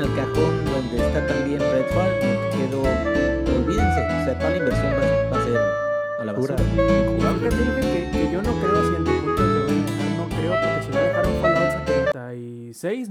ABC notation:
X:1
M:3/4
L:1/8
Q:"Swing" 1/4=193
K:Aphr
V:1 name="Clarinet"
G4- G z | d c2 z d ^c- | ^c4- c z | e d2 z B A |
^f e2 z ^c =B | e ^c2 z A d- | d4- d z | z ^c2 z A B |
c2 z4 | z ^G2 z ^F G | A2 z4 | z e2 z ^c d |
z e2 z c d |]
V:2 name="Steel-string acoustic guitar"
E2 G2 E2 | F6 | E2 G2 A F | E6 |
D6 | ^C6 | z6 | E6 |
A2 ^F4 | E6 | E2 G E2 z | G6 |
F6 |]
V:3 name="Steel-string acoustic guitar"
[^C,E,A,^CG] z [C,E,A,CG] z [C,E,A,CG] z | [D,F,CDA] z [D,F,CDA] z [D,F,CDA] z | [E,G,^CEA] z [E,G,CEA] z [E,G,CEA] z | [D,F,CDA] z [D,F,CDA] z [D,F,CDA] z |
[E,=B,D^G] z [E,B,DG] z [E,B,DG] z | [^C,E,A,^CG] z [C,E,A,CG] z [C,E,A,CG] z | z6 | [E,G,^CEA] z [E,G,CEA] z [E,G,CEA] z |
[D,A,C^FA] z [D,A,CFA] z [D,A,CFA] z | [E,=B,D^G] z [E,B,DG] z [E,B,DG] z | [D,G,DEA] z [D,G,DEA] z [D,G,DEA] z | [^C,E,A,^CG] z [C,E,A,CG] z [C,E,A,CG] z |
[D,F,CDA] z [D,F,CDA] z [D,F,CDA] z |]
V:4 name="Upright bass" clef=bass
A,,,2 B,,,2 ^C,,2 | D,,6 | A,,,6 | D,,2 C,,2 D,,2 |
E,,6 | A,,,6 | z6 | A,,,6 |
D,,2 C,,2 D,,2 | E,,6 | A,,,6 | A,,,6 |
D,,6 |]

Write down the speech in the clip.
al cajón donde está también Redfall, me quedo, mm, olvídense, o sea, toda la inversión va, va a ser a la basura. Y injugable. fíjate, Inge, que, que yo no creo así en tu punto de que lo vayan a dejar. No creo, porque si no dejaron Fallout 76,